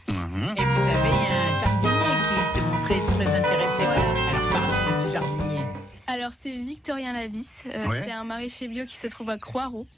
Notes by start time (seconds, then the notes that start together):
0.58 C2 A#3 A#4, high conga, low agogo, long guiro
0.76 G3 G4 C5, high conga
0.93 D#3 C4 D#4 C5 D#5, high conga, low agogo, short guiro
1.11 G2 G3 G4 C5, low conga, low agogo, short guiro
1.29 C4 C5, high conga, low conga, low agogo, long guiro
1.47 G3 G4 C5
1.65 G#2, high conga, low agogo, short guiro
1.83 G#3 D#4 G#4 A#4 D#5, high conga, short guiro
2.00 D#3 D#4 D#5, high conga, low agogo, long guiro
2.19 G#3 G#4 A#4, high conga
2.36 high conga, low agogo, short guiro
2.54 A#2 D#3 D#4 D#5, high conga, short guiro
2.72 high conga, low agogo, long guiro
2.90 G2 G#3 G#4 A#4, high conga, low agogo
3.07 F#2, high conga, low timbale, short guiro
3.25 D3 D4 D5, high conga, short guiro
3.43 B3 B4, high conga, low agogo, long guiro
3.61 F#3 F#4 A4, high conga
3.79 D3 C4 D4 C5 D5, high conga, low agogo, short guiro
3.96 A1 F#3 F#4 A4, low conga, low agogo, short guiro
4.15 C4 C5, high conga, low agogo, long guiro
4.32 F#3 D4 F#4 A4 D5, high conga
4.50 G1 C4 C5, high conga, low timbale, low agogo, short guiro
4.68 G3 B3 G4 B4, high conga, short guiro
4.86 D3 D4 D5, high conga, low agogo, long guiro
5.03 G3 G4 B4, high conga
5.21 high conga, low agogo, short guiro
5.39 G2 D3 D4 D5, high conga, short guiro
5.56 high conga, high timbale, low agogo, long guiro
5.74 G3 G4 B4, low conga, high timbale, low agogo
5.92 G2, low conga, low timbale, short guiro
6.10 D3 D4 D5, low conga, low timbale, short guiro